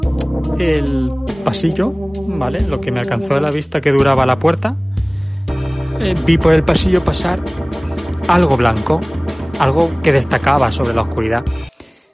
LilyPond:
<<
  \new Staff \with { instrumentName = "Tonewheel organ" } { \time 12/8 \key c \mixolydian \tempo 4. = 39 <d e bes c'>8 ees'8 c'8 g8 <fis g>2 r2 | <d' e' g' bes'>1. | }
  \new Staff \with { instrumentName = "Upright bass" } { \clef bass \time 12/8 \key c \mixolydian c,4. d,4. e,4. g,4. | c,1. | }
  \new DrumStaff \with { instrumentName = "Drums" } \drummode { \time 12/8 <hh bd>8 hh8 hh8 <hh sn>8 hh8 hh8 <hh bd sn>8 hh8 hh8 <hh sn>8 hh8 <hh bd>8 | <cymc bd>8 tomfh32 sn32 tomfh32 sn32 tomfh32 sn32 tomfh32 sn32 tomfh32 sn32 tomfh32 sn32 tomfh32 sn32 tomfh32 sn32 tomfh32 sn32 tomfh32 sn32 tomfh32 sn32 tomfh32 sn32 tomfh32 sn32 tomfh32 sn32 tomfh32 sn32 tomfh32 sn32 tomfh32 sn32 tomfh32 sn32 tomfh32 sn32 tomfh8 <cymc bd>16 | }
>>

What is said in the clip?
el pasillo, ¿vale? Lo que me alcanzó de la vista que duraba la puerta, eh, vi por el pasillo pasar algo blanco, algo que destacaba sobre la oscuridad.